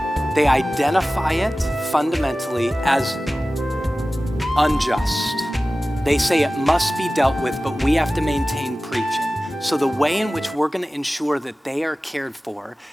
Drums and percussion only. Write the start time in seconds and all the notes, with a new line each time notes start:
0.16 shaker
0.31 mid tom, shaker
0.44 kick, mid tom, shaker
0.59 high conga
0.72 low conga, shaker
0.87 mid tom, high conga, shaker
1.01 kick, clap, shaker
1.30 mid tom, shaker
1.44 shaker
1.58 kick, shaker
1.72 mid tom, low conga, shaker
1.86 shaker
2.00 shaker
2.14 kick, clap, mid tom, shaker
2.43 shaker
2.57 mid tom, shaker
2.71 kick, shaker
2.85 high conga
2.99 mid tom, low conga, shaker
3.14 high conga, shaker
3.27 kick, clap, shaker
3.42 mid tom
3.56 shaker
3.70 shaker
3.84 kick, mid tom, shaker
3.98 low conga, shaker
4.12 shaker
4.26 mid tom, shaker
4.41 kick, clap, shaker
4.69 mid tom, shaker
4.83 shaker
4.97 kick, shaker
5.11 mid tom, high conga
5.26 low conga, shaker
5.40 high conga, shaker
5.54 kick, clap, mid tom, shaker
5.82 shaker
5.96 mid tom, shaker
6.11 kick, shaker
6.24 low conga, shaker
6.39 mid tom, shaker
6.53 shaker
6.67 kick, clap, shaker
6.82 mid tom
6.95 shaker
7.10 shaker
7.24 kick, mid tom, shaker
7.38 high conga, shaker
7.52 low conga, shaker
7.65 mid tom, high conga, shaker
7.80 kick, clap, shaker
8.09 mid tom, shaker
8.23 shaker
8.37 kick, shaker
8.51 mid tom, low conga, shaker
8.65 shaker
8.79 shaker
8.93 clap, mid tom, shaker
9.08 shaker
9.22 shaker
9.36 mid tom, shaker
9.50 mid tom, shaker
9.78 shaker
9.93 mid tom, shaker
10.07 shaker
10.35 mid tom, shaker
10.49 shaker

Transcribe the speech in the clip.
they identify it fundamentally as unjust. They say it must be dealt with, but we have to maintain preaching. So, the way in which we're going to ensure that they are cared for